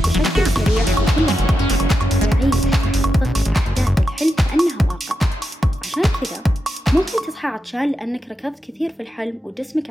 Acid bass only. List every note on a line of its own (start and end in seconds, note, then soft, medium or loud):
0.14 0.18 F#3 medium
0.25 0.29 F#3 medium
0.35 0.47 F#4 medium
0.45 0.48 E3 loud
0.66 0.68 F#3 loud
0.76 0.80 F#3 medium
0.87 0.93 F#3 medium
1.18 1.20 F#3 medium
1.28 1.32 G#3 loud
1.59 1.71 C#4 medium
1.70 1.75 F#3 medium
1.90 1.93 A3 loud
2.01 2.03 F#3 medium
2.21 2.25 G#3 loud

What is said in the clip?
بشكل سريع في كل اتجاه. يعيش تحت ضغط أحداث الحلم كأنها واقع. عشان كذا ممكن تصحى عطشان لأنك ركضت كثير في الحلم وجسمك